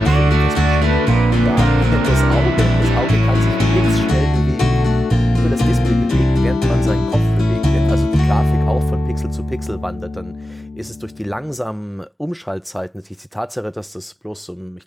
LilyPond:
<<
  \new Staff \with { instrumentName = "Pedal steel guitar" } { \time 4/4 \key d \major \tempo 4 = 119 <fis' d''>8 <fis' d''>8 <fis' d''>8 <d' b'>8 <d' b'>8 <d' b'>8 <d' bes'>8 <d' bes'>8 | <d' bes'>8 e''2. r8 | r1 | r1 |
r1 | r1 | }
  \new Staff \with { instrumentName = "Steel-string acoustic guitar" } { \time 4/4 \key d \major <d a d' fis'>8 <a d' fis'>8 <d a d' fis'>8 <a d' fis'>8 <d bes c' f'>8 <bes c' f'>8 <bes, d bes c' f'>8 <bes c' f'>8 | <c e g d' e'>8 <g d' e'>8 <c e g d' e'>8 <g d' e'>8 <fis a cis' e'>8 <a cis' e'>8 <a, fis a cis' e'>8 <a cis' e'>8 | <d a d' fis'>8 <a d' fis'>8 <d a d' fis'>8 <a d' fis'>8 <d bes c' f'>8 <bes c' f'>8 <bes, d bes c' f'>8 <bes c' f'>8 | <c e g d' e'>8 <g d' e'>8 <c e g d' e'>8 <g d' e'>8 <fis a cis' e'>8 <a cis' e'>8 <a, fis a cis' e'>8 <a cis' e'>8 |
<d a d' fis'>1~ | <d a d' fis'>1 | }
  \new Staff \with { instrumentName = "Overdriven electric guitar" } { \clef bass \time 4/4 \key d \major d8 a8 d8 a8 bes,8 d8 c'8 d8 | c8 e8 e8 g8 a,8 fis8 cis'8 fis8 | r1 | r1 |
r1 | r1 | }
  \new Staff \with { instrumentName = "Picked electric bass" } { \clef bass \time 4/4 \key d \major d,4 d,4 bes,,4 bes,,4 | c,4 bes,,4 a,,4 a,,4 | d,4 b,,4 bes,,4 b,,4 | c,4 b,,4 a,,4 cis,4 |
d,1~ | d,1 | }
>>